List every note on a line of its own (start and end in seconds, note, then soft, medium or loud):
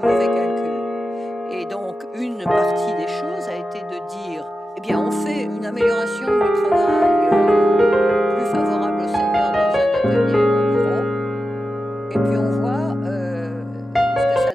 0.03 2.43 A#3 medium
0.03 2.44 F4 medium
0.03 2.44 G#4 medium
0.09 2.46 C#5 medium
2.46 4.85 F3 medium
2.46 4.86 F4 medium
2.46 4.87 G#4 medium
2.51 4.88 D#5 medium
4.89 5.31 F3 medium
4.89 5.31 G#3 soft
4.89 5.31 D#4 medium
5.81 6.29 A#4 medium
6.27 6.42 G#4 medium
6.41 6.72 G4 medium
6.72 6.88 F4 medium
6.88 7.02 D#4 medium
7.02 7.33 F4 medium
7.31 8.51 F3 medium
7.31 8.52 G#3 medium
7.31 8.52 D#4 medium
7.31 7.49 G4 medium
7.48 7.79 G#4 medium
7.79 7.93 A#4 medium
7.93 8.09 C5 medium
8.09 8.65 G#4 medium
8.53 8.80 F3 soft
8.53 8.80 G#3 soft
8.53 8.80 D#4 medium
9.14 9.34 G#5 medium
9.34 9.54 F5 medium
9.54 9.59 D#5 medium
9.74 9.93 C#5 medium
9.94 10.15 C5 medium
10.03 12.13 A#2 medium
10.03 12.13 G#3 soft
10.03 12.14 C#4 medium
10.15 10.20 A#4 medium
10.34 10.75 G#4 medium
10.75 11.02 A#4 medium
12.15 13.01 A#2 medium
12.15 13.01 G#3 soft
12.15 13.02 C#4 medium
13.95 14.16 F5 loud
14.16 14.37 C#5 medium
14.36 14.51 C5 medium